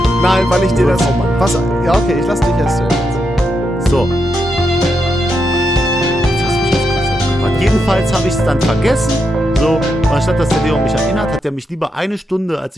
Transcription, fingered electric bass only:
X:1
M:4/4
L:1/16
Q:1/4=63
K:Bblyd
V:1 name="Fingered electric bass" clef=bass
B,,,3 B,,, B,,,6 B,,,6 | F,,,3 F,,, F,,,6 A,,,2 G,,,2 G,,,2 | A,,,3 A,,, A,,,6 A,,,6 |]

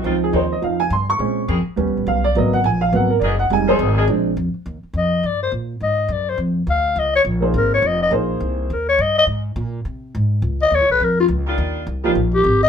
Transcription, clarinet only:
X:1
M:4/4
L:1/8
Q:"Swing" 1/4=208
K:Eb
V:1 name="Clarinet"
z8 | z8 | z8 | z8 |
z2 e2 d c z2 | e2 d c z2 f2 | e _d z2 B d e e | z4 B _d e e |
z8 | z e _d _c B F z2 | z4 z G2 e |]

